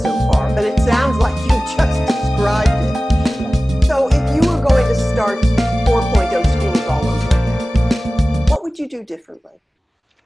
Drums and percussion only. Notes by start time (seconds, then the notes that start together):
0.04 open hi-hat, high conga, low conga
0.20 closed hi-hat
0.32 kick, closed hi-hat, muted conga
0.49 closed hi-hat, high conga
0.62 closed hi-hat
0.77 kick, closed hi-hat, high conga
0.93 snare
1.07 closed hi-hat, high conga
1.21 kick, closed hi-hat, muted conga
1.36 closed hi-hat, low conga
1.49 kick, closed hi-hat
1.66 closed hi-hat
1.79 kick, closed hi-hat
1.95 closed hi-hat
2.10 snare
2.24 closed hi-hat
2.37 open hi-hat, high conga, low conga
2.53 snare, closed hi-hat
2.66 kick, closed hi-hat
2.82 closed hi-hat, high conga
2.95 closed hi-hat, muted conga
3.10 kick, closed hi-hat, high conga
3.24 snare, muted conga
3.39 high conga
3.53 kick, closed hi-hat, muted conga
3.69 closed hi-hat, low conga
3.82 kick, closed hi-hat, muted conga
3.99 closed hi-hat
4.11 kick, closed hi-hat, muted conga
4.27 closed hi-hat
4.40 snare, muted conga
4.57 closed hi-hat
4.70 kick, open hi-hat, high conga, low conga
4.86 closed hi-hat
4.98 closed hi-hat, muted conga
5.14 high conga
5.27 closed hi-hat, muted conga
5.42 kick, closed hi-hat, high conga
5.57 snare, muted conga
5.72 closed hi-hat, high conga
5.86 kick, closed hi-hat
6.01 closed hi-hat, low conga
6.14 kick, closed hi-hat, muted conga
6.32 closed hi-hat
6.43 kick, closed hi-hat, muted conga
6.60 closed hi-hat
6.75 snare
6.89 closed hi-hat
7.02 open hi-hat, muted conga, high conga, low conga
7.18 snare, closed hi-hat
7.31 kick, closed hi-hat, muted conga
7.47 closed hi-hat, high conga
7.60 closed hi-hat, muted conga
7.74 kick, closed hi-hat, high conga
7.91 snare
8.05 closed hi-hat, high conga
8.19 kick, closed hi-hat
8.34 closed hi-hat, low conga
8.47 kick, closed hi-hat, muted conga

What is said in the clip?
so far, but it sounds like you just described it. Yeah. So, if you were going to start 4.0 schools all over again, what would you do differently?